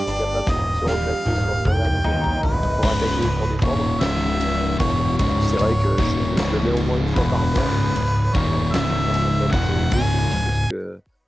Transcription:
0.00 0.48 G3 medium
0.00 0.48 A#3 medium
0.00 0.47 G4 medium
0.00 0.52 D5 medium
0.07 0.40 G1 medium
0.07 0.48 D4 medium
0.07 closed hi-hat medium
0.47 1.12 D#1 medium
0.47 2.45 D#2 medium
0.47 0.88 D#5 loud
0.47 kick loud
0.47 snare medium
0.86 2.84 G3 medium
0.86 1.62 F5 loud
0.86 snare medium
1.26 1.59 D#1 medium
1.26 2.84 D#3 medium
1.26 high tom medium
1.65 1.97 C2 medium
1.65 2.41 G5 loud
1.65 kick medium
1.65 mid tom medium
1.85 mid tom medium
2.04 2.37 D#2 medium
2.04 2.84 D#4 medium
2.04 mid tom medium
2.24 floor tom medium
2.43 2.77 D1 medium
2.43 3.58 B4 medium
2.43 floor tom medium
2.63 floor tom medium
2.83 3.20 C#1 medium
2.83 3.21 C#2 medium
2.83 3.22 G#2 medium
2.83 3.22 C#3 loud
2.83 kick loud
2.83 crash loud
3.22 3.60 C#1 medium
3.22 3.54 C#2 medium
3.22 3.55 G#2 medium
3.22 ride medium
3.61 3.99 D#1 medium
3.61 4.00 D#2 medium
3.61 4.00 A#2 medium
3.61 4.01 D#3 medium
3.61 4.02 C#5 medium
3.61 kick loud
3.61 ride medium
4.01 4.77 C#1 loud
4.01 4.79 C#2 loud
4.01 4.79 G#2 loud
4.01 4.80 C#3 loud
4.01 4.79 E5 loud
4.01 snare loud
4.01 ride loud
4.41 ride medium
4.80 5.17 E1 loud
4.80 5.18 E2 medium
4.80 5.18 B2 loud
4.80 5.19 E3 medium
4.80 5.17 C#5 medium
4.80 kick loud
4.80 ride medium
5.18 5.57 C#1 medium
5.18 5.57 C#2 medium
5.18 5.57 G#2 loud
5.18 5.58 C#3 loud
5.18 6.72 C#5 loud
5.18 kick loud
5.18 ride loud
5.58 5.96 C#1 medium
5.58 5.91 C#2 medium
5.58 5.90 G#2 medium
5.58 ride medium
5.98 6.35 D#1 medium
5.98 6.36 D#2 medium
5.98 6.37 A#2 medium
5.98 6.37 D#3 medium
5.98 kick medium
5.98 ride medium
6.37 7.13 C#1 loud
6.37 7.15 C#2 loud
6.37 7.15 G#2 loud
6.37 7.15 C#3 loud
6.37 snare loud
6.37 ride loud
6.77 ride medium
7.15 7.53 E1 medium
7.15 7.55 E2 medium
7.15 7.55 B2 loud
7.15 7.55 E3 loud
7.15 8.36 B4 loud
7.15 kick loud
7.15 ride medium
7.55 7.93 C#1 medium
7.55 7.93 C#2 medium
7.55 7.94 G#2 medium
7.55 7.95 C#3 loud
7.55 kick loud
7.55 crash medium
7.94 8.32 C#1 medium
7.94 8.26 C#2 medium
7.94 8.27 G#2 medium
7.94 ride medium
8.34 8.72 D#1 medium
8.34 8.72 D#2 medium
8.34 8.73 A#2 medium
8.34 8.73 D#3 loud
8.34 8.74 C#5 medium
8.34 kick loud
8.34 ride medium
8.73 9.49 C#1 loud
8.73 9.52 C#2 medium
8.73 9.52 G#2 loud
8.73 9.52 C#3 loud
8.73 9.53 E5 loud
8.73 snare loud
8.73 ride medium
9.14 ride medium
9.51 9.89 E1 medium
9.51 9.91 E2 medium
9.51 9.91 B2 medium
9.51 9.91 E3 loud
9.51 9.91 F#5 loud
9.51 kick loud
9.51 ride medium
9.91 10.29 C#1 medium
9.91 10.30 C#2 medium
9.91 10.30 G#2 medium
9.91 10.30 C#3 medium
9.91 10.71 G#5 loud
9.91 kick loud
9.91 ride loud
10.31 10.68 C#1 medium
10.31 10.63 C#2 medium
10.31 10.63 G#2 medium
10.31 ride medium

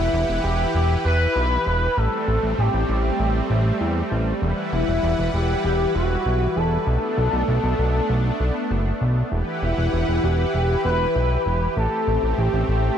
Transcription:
0.00 1.95 E3 medium
0.00 0.40 E4 loud
0.00 1.95 E4 medium
0.00 1.95 G4 medium
0.00 1.95 B4 loud
0.00 1.95 F#5 medium
0.13 0.24 E1 loud
0.29 0.40 E1 medium
0.43 0.66 E1 loud
0.43 0.72 G4 loud
0.74 0.96 E1 medium
0.74 1.03 G4 loud
1.05 1.27 E1 loud
1.05 1.99 B4 loud
1.36 1.58 B1 medium
1.66 1.88 E1 medium
1.97 2.08 A1 loud
1.97 6.83 G3 loud
1.97 4.40 A3 medium
1.97 4.39 C4 medium
1.97 2.52 A4 loud
2.28 2.39 A1 loud
2.43 2.54 A1 medium
2.52 2.60 A4 medium
2.58 2.69 A1 medium
2.58 2.88 G4 loud
2.74 2.84 A1 medium
2.89 3.11 A1 loud
2.89 3.77 G4 medium
3.19 3.41 A1 medium
3.50 3.72 A1 loud
3.81 4.03 E2 medium
4.11 4.33 A1 medium
4.42 4.53 E1 loud
4.42 6.84 E3 medium
4.42 6.84 E4 medium
4.42 6.84 B4 loud
4.42 6.84 F#5 medium
4.73 4.84 E1 loud
4.73 5.30 E4 loud
4.88 4.99 E1 medium
5.03 5.14 E1 loud
5.18 5.29 E1 medium
5.34 5.56 E1 loud
5.34 5.62 G4 medium
5.64 5.86 E1 medium
5.64 5.93 G4 loud
5.95 6.17 E1 loud
5.95 6.58 F#4 loud
6.26 6.47 B1 medium
6.56 6.78 E1 medium
6.56 9.01 A4 loud
6.87 6.98 B1 loud
6.87 9.29 A3 medium
6.87 9.29 B3 medium
6.87 9.29 D4 medium
7.18 7.28 B1 loud
7.33 7.44 B1 medium
7.48 7.59 B1 loud
7.64 7.74 B1 loud
7.79 8.01 B1 loud
8.09 8.31 B1 medium
8.40 8.51 B1 medium
8.71 8.92 F#1 loud
9.01 9.23 B1 medium
9.32 9.43 E1 loud
9.32 11.74 E3 medium
9.32 11.74 E4 medium
9.32 12.98 G4 medium
9.32 11.74 B4 loud
9.32 11.74 F#5 medium
9.62 9.73 E1 loud
9.62 10.25 E4 loud
9.78 9.89 E1 medium
9.93 10.04 E1 loud
10.08 10.19 E1 medium
10.24 10.45 E1 loud
10.24 10.54 G4 loud
10.54 10.76 E1 medium
10.54 10.83 G4 loud
10.85 11.07 E1 loud
10.85 11.73 B4 loud
11.15 11.37 B1 medium
11.46 11.68 E1 medium
11.77 11.88 A1 loud
11.77 12.98 A3 medium
11.77 12.98 C4 medium
11.77 12.40 A4 loud
12.07 12.18 A1 loud
12.23 12.33 A1 medium
12.38 12.49 A1 loud
12.38 12.68 G4 loud
12.53 12.64 A1 medium
12.68 12.90 A1 loud
12.68 12.98 G4 loud

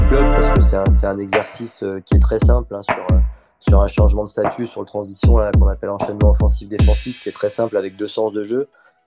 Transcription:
0.00 0.54 D1 medium
0.00 0.54 D4 medium
0.00 0.54 A4 medium
0.00 0.54 C5 medium
0.00 0.54 E5 medium
0.00 0.54 F5 loud
0.56 kick loud
0.86 kick loud
1.34 clap loud
2.12 kick loud
2.42 kick medium
2.89 clap loud
3.09 kick medium
3.67 kick loud
3.98 kick medium
4.45 clap loud
5.23 kick loud
5.53 kick medium
6.01 clap loud
6.21 kick medium
6.40 kick medium
6.79 kick loud
6.79 crash medium

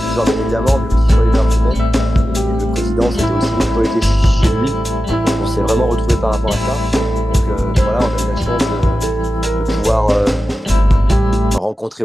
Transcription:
0.00 0.87 A1 medium
0.00 1.04 G3 medium
0.00 1.05 A3 medium
0.00 1.07 C4 medium
0.00 1.08 E4 loud
0.00 sub drop medium
0.07 shaker soft
0.26 1.03 A4 medium
0.26 snare loud
0.26 closed hi-hat medium
0.26 shaker medium
0.49 shaker soft
0.67 kick medium
0.67 closed hi-hat medium
0.67 shaker medium
0.90 1.70 A1 medium
0.90 shaker soft
1.08 1.68 G3 medium
1.08 1.69 A3 medium
1.08 1.70 C4 medium
1.08 1.69 A4 loud
1.08 kick loud
1.08 closed hi-hat medium
1.08 shaker medium
1.13 1.71 E4 medium
1.33 snare medium
1.33 shaker soft
1.50 closed hi-hat medium
1.50 shaker medium
1.71 3.15 A1 medium
1.71 3.13 G3 medium
1.71 3.14 A3 medium
1.75 3.15 C4 medium
1.75 shaker soft
1.80 3.17 E5 loud
1.94 snare loud
1.94 closed hi-hat medium
1.94 shaker medium
2.16 kick loud
2.16 shaker soft
2.35 2.74 G4 medium
2.35 closed hi-hat medium
2.35 shaker loud
2.59 shaker soft
2.76 3.15 F4 medium
2.76 closed hi-hat medium
2.76 shaker medium
3.01 snare soft
3.01 shaker soft
3.15 3.56 A1 medium
3.15 4.37 G3 medium
3.15 4.39 A3 medium
3.15 closed hi-hat medium
3.15 shaker medium
3.20 4.40 C4 medium
3.20 4.29 E4 medium
3.20 4.42 E4 loud
3.42 snare soft
3.42 shaker soft
3.60 3.81 A1 medium
3.60 snare loud
3.60 closed hi-hat medium
3.60 shaker medium
3.84 snare soft
3.84 shaker soft
4.02 4.39 G1 medium
4.02 closed hi-hat medium
4.02 shaker medium
4.24 kick loud
4.24 shaker soft
4.42 5.04 A1 loud
4.42 5.02 G3 medium
4.42 5.03 A3 medium
4.42 5.03 C4 medium
4.42 5.02 A4 loud
4.42 kick loud
4.42 closed hi-hat medium
4.42 shaker medium
4.47 5.04 E4 loud
4.66 closed hi-hat soft
4.66 shaker soft
4.85 closed hi-hat medium
4.85 shaker loud
5.04 6.46 G3 medium
5.04 6.48 A3 medium
5.04 shaker soft
5.09 6.49 A1 medium
5.09 6.49 C4 medium
5.09 5.64 E4 medium
5.13 6.51 E4 medium
5.27 snare loud
5.27 closed hi-hat loud
5.27 shaker medium
5.49 shaker soft
5.68 6.27 A4 medium
5.68 closed hi-hat medium
5.68 shaker loud
5.91 shaker soft
6.09 kick loud
6.09 closed hi-hat medium
6.09 shaker medium
6.32 closed hi-hat soft
6.32 shaker soft
6.48 7.54 A1 medium
6.48 7.71 G3 medium
6.48 7.72 A3 medium
6.48 shaker loud
6.52 7.74 C4 medium
6.52 open hi-hat medium
6.57 7.75 E4 loud
6.74 shaker soft
6.93 7.70 A4 medium
6.93 snare loud
6.93 closed hi-hat medium
6.93 shaker medium
7.16 shaker soft
7.34 kick medium
7.34 closed hi-hat medium
7.34 shaker medium
7.58 8.37 A1 medium
7.58 shaker soft
7.75 8.35 G3 medium
7.75 8.36 A3 medium
7.75 8.37 C4 medium
7.75 8.35 C5 medium
7.75 kick loud
7.75 closed hi-hat medium
7.75 shaker soft
7.79 8.37 E4 medium
8.00 snare medium
8.00 shaker soft
8.18 closed hi-hat medium
8.18 shaker medium
8.37 9.81 E3 medium
8.37 9.79 G3 medium
8.41 9.82 A1 medium
8.41 9.82 C4 medium
8.41 shaker soft
8.46 9.84 E4 loud
8.59 snare loud
8.59 closed hi-hat medium
8.59 shaker medium
8.82 kick loud
8.82 shaker soft
9.01 9.40 A4 medium
9.01 closed hi-hat medium
9.01 shaker medium
9.24 shaker soft
9.43 9.82 A#4 medium
9.43 closed hi-hat medium
9.43 shaker soft
9.65 snare soft
9.65 shaker soft
9.84 10.23 A1 medium
9.84 10.96 C5 medium
9.84 closed hi-hat medium
9.84 shaker loud
10.08 snare soft
10.08 shaker soft
10.26 10.47 A1 medium
10.26 snare loud
10.26 closed hi-hat medium
10.26 shaker medium
10.49 snare soft
10.49 shaker soft
10.66 11.06 G1 medium
10.66 11.04 G3 medium
10.66 11.05 A3 medium
10.66 11.06 C4 medium
10.66 closed hi-hat medium
10.66 shaker medium
10.70 11.07 E4 loud
10.91 kick loud
10.91 shaker soft
11.08 11.58 A1 medium
11.08 11.58 G3 medium
11.08 11.32 G3 medium
11.08 11.58 A3 medium
11.08 11.58 C4 medium
11.08 11.58 G4 loud
11.08 kick loud
11.08 closed hi-hat medium
11.08 shaker medium
11.12 11.58 E4 medium
11.33 11.50 A3 medium
11.33 closed hi-hat soft
11.33 shaker soft
11.51 11.58 C4 medium
11.51 closed hi-hat medium
11.51 shaker loud

